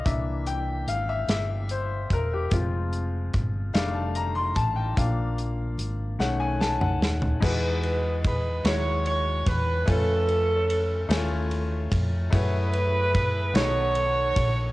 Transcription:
<<
  \new Staff \with { instrumentName = "Saxophone section" } { \time 6/8 \key c \minor \tempo 4. = 49 << { r2. | r2. | r2. | \key e \major b'4 b'8 cis''8 cis''8 b'8 |
a'2 r4 | b'4. cis''4. | } \\ { r2. | r2. | r2. | <dis' gis'>4. r4. |
cis'2 r4 | <e' gis'>4. <fis' a'>4. | } >> }
  \new Staff \with { instrumentName = "Upright piano" } { \time 6/8 \key c \minor e''8 g''8 f''16 e''16 e''8 c''8 bes'16 g'16 | f'8 r4 f''16 a''16 bes''16 c'''16 a''16 g''16 | f''4 r8 fis''16 aes''16 a''16 fis''8 r16 | \key e \major <gis dis' fis' gis' b'>4~ <gis dis' fis' gis' b'>16 r16 <fis gis dis' e' fis' cis''>4~ <fis gis dis' e' fis' cis''>16 r16 |
<a cis' eis' b' gis''>4~ <a cis' eis' b' gis''>16 r16 <a cis' e' eis' cis'' gis''>4~ <a cis' e' eis' cis'' gis''>16 r16 | <a e' fis' gis' cis''>4~ <a e' fis' gis' cis''>16 r16 <b dis' fis' a' dis''>4~ <b dis' fis' a' dis''>16 r16 | }
  \new Staff \with { instrumentName = "Upright piano" } { \clef bass \time 6/8 \key c \minor <e bes d'>2. | <f aes c'>4. <ees g a d'>4. | <f bes d'>4. <dis a cis'>4. | \key e \major e4. r4. |
r2. | r4. dis4. | }
  \new Staff \with { instrumentName = "Fingered electric bass" } { \clef bass \time 6/8 \key c \minor c,4 aes,,8 g,,4 e,,8 | f,,4 g,,8 f,,4 a,,8 | bes,,4 aes,,8 b,,4 dis,8 | \key e \major e,4. dis,4 e,8 |
eis,4. dis,4 eis,8 | fis,4. b,,4 ais,,8 | }
  \new DrumStaff \with { instrumentName = "Drums" } \drummode { \time 6/8 <hh bd>8 hh8 hh8 <hh sn>8 hh8 <hh bd>8 | <hh bd>8 hh8 <hh bd>8 <hh sn>8 hh8 <hh bd>8 | <hh bd>8 hh8 hh8 sn8 sn16 toml16 sn16 tomfh16 | <cymc bd>8 cymr8 <bd cymr>8 <cymr sn>8 cymr8 <bd cymr>8 |
<bd cymr>8 cymr8 cymr8 <cymr sn>8 cymr8 <bd cymr>8 | <bd cymr>8 cymr8 <bd cymr>8 <cymr sn>8 cymr8 <bd cymr>8 | }
>>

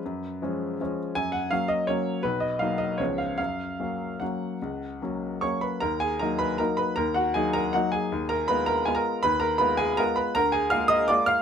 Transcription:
<<
  \new Staff \with { instrumentName = "Upright piano" } { \time 3/4 \key fis \major \tempo 4 = 158 b'2~ b'8 r8 | gis''8 fis''8 eis''8 dis''8 cis''4 | b'8 dis''8 eis''8 dis''8 cis''8 eis''8 | eis''2 fis''4~ |
fis''2 <cis'' cis'''>8 <b' b''>8 | \key ees \minor <bes' bes''>8 <aes' aes''>8 <bes' bes''>8 <ces'' ces'''>8 <bes' bes''>8 <ces'' ces'''>8 | <bes' bes''>8 <ges' ges''>8 <aes' aes''>8 <bes' bes''>8 <ges' ges''>8 <aes' aes''>8~ | <aes' aes''>8 <bes' bes''>8 <ces'' ces'''>8 <bes' bes''>8 aes''16 <bes' bes''>8. |
<ces'' ces'''>8 <bes' bes''>8 <ces'' ces'''>8 <aes' aes''>8 <bes' bes''>8 <ces'' ces'''>8 | <bes' bes''>8 <aes' aes''>8 <f'' f'''>8 <ees'' ees'''>8 <d'' d'''>8 <f'' f'''>8 | }
  \new Staff \with { instrumentName = "Upright piano" } { \time 3/4 \key fis \major fis,4 <eis gis cis'>4 <eis gis cis'>4 | fis,4 <fis ais cis'>4 <fis ais cis'>4 | b,,4 <fis ais dis'>4 <cis, eis b cis'>4 | fis,4 <fis ais cis'>4 <fis ais cis'>4 |
cis,4 <fis ais cis'>4 <fis ais cis'>4 | \key ees \minor ees,4 <ges bes ees'>4 <ges bes ees'>4 | ees,4 <ges bes ees'>4 <ges bes ees'>4 | ees,4 <aes ces' f'>4 <aes ces' f'>4 |
ees,4 <aes ces' f'>4 <aes ces' f'>4 | d,4 <aes bes f'>4 <aes bes f'>4 | }
>>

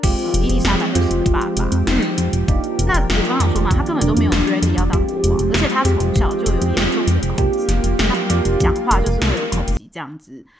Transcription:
<<
  \new Staff \with { instrumentName = "Soft synth lead" } { \time 4/4 \key f \dorian \tempo 4 = 98 f'4. f'4. ees'8 r8 | f'8 r8 f'4. d'4. | g'4. g'4. f'8 r8 | g'8 r8 g'4. bes'4. | }
  \new Staff \with { instrumentName = "Tine electric piano" } { \time 4/4 \key f \dorian <aes c' f' g'>4. <aes c' f' g'>2~ <aes c' f' g'>8 | <bes d' ees' g'>4. <ees bes d' g'>2~ <ees bes d' g'>8 | <aes c' f' g'>4. <aes c' f' g'>2~ <aes c' f' g'>8 | <bes d' f' g'>4. <bes d' f' g'>2~ <bes d' f' g'>8 | }
  \new Staff \with { instrumentName = "Analog synth pad" } { \time 4/4 \key f \dorian << { <f g'>1~ | <f g'>1 | <f g'>1 | f'1 | } \\ { <aes c'>1 | <bes' d''>1 | <aes c'>1 | bes1 | } >> }
  \new Staff \with { instrumentName = "Analog synth bass" } { \clef bass \time 4/4 \key f \dorian f,,16 r16 f,,16 f,,16 f,,16 r16 f,16 f,,16 f,,16 r16 f,,16 f,16 f,,16 r16 f,16 f,,16 | f,,16 r16 f,,16 f,,16 f,,16 r16 f,16 f,,16 f,,16 r16 f,,16 f,16 f,,16 r16 f,16 f,,16 | f,,16 r16 f,,16 f,,16 f,,16 r16 f,16 f,,16 f,,16 r16 f,,16 f,16 f,,16 r16 f,16 f,,16 | f,,16 r16 f,,16 f,,16 f,,16 r16 f,16 f,,16 f,16 r16 f,,16 f,,16 c,16 r16 f,,16 f,,16 | }
  \new DrumStaff \with { instrumentName = "Drums" } \drummode { \time 4/4 <cymc hh bd>16 hh16 hh16 hh16 <hh sn>16 hh16 hh16 hh16 <hh bd>16 hh16 hh16 hh16 <hh sn>16 hh16 hh16 hh16 | <hh bd>16 hh16 hh16 hh16 <hh sn>16 hh16 hh16 hh16 <hh bd>16 hh16 hh16 hh16 <hh sn>16 hh16 hh16 hh16 | <hh bd>16 hh16 hh16 hh16 <hh sn>16 hh16 hh16 hh16 <hh bd>16 hh16 hh16 hh16 <hh sn>16 hh16 hh16 hh16 | <hh bd>16 hh16 <hh sn>16 hh16 <hh sn>16 hh16 hh16 hh16 <hh bd>16 hh16 hh16 hh16 <hh sn>16 hh16 hh16 hh16 | }
>>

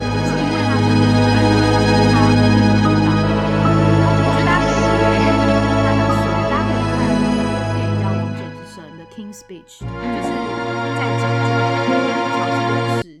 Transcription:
<<
  \new Staff \with { instrumentName = "Ambient pad" } { \time 4/4 \tempo 4 = 74 <ees' ces'' aes''>1 | <cis'' a''>1 | <b' gis''>2 r2 | <bes' f''>1 | }
  \new Staff \with { instrumentName = "Felt piano" } { \time 4/4 d''4. r2 <ees' ees'''>8~ | <ees' ees'''>8 <e' e'''>2. ees'''8~ | ees'''2 r2 | r8 <f' f''>2 <c' c''>4. | }
  \new Staff \with { instrumentName = "Violin section" } { \time 4/4 << { aes''1 | e''1~ | e''2 r2 | f''1 | } \\ { aes'1 | a'1 | gis'2 r2 | bes'1 | } >> }
  \new Staff \with { instrumentName = "Viola section" } { \time 4/4 << { ees'1 | e'1~ | e'2 r2 | f'1 | } \\ { ces'1 | cis'1 | b2 r2 | des'1 | } >> }
  \new Staff \with { instrumentName = "Cello section" } { \clef bass \time 4/4 aes,1~ | aes,1 | gis,2 r2 | bes,1 | }
  \new Staff \with { instrumentName = "Double bass section" } { \clef bass \time 4/4 aes,,1~ | aes,,1 | gis,,2 r2 | bes,,4 r2. | }
>>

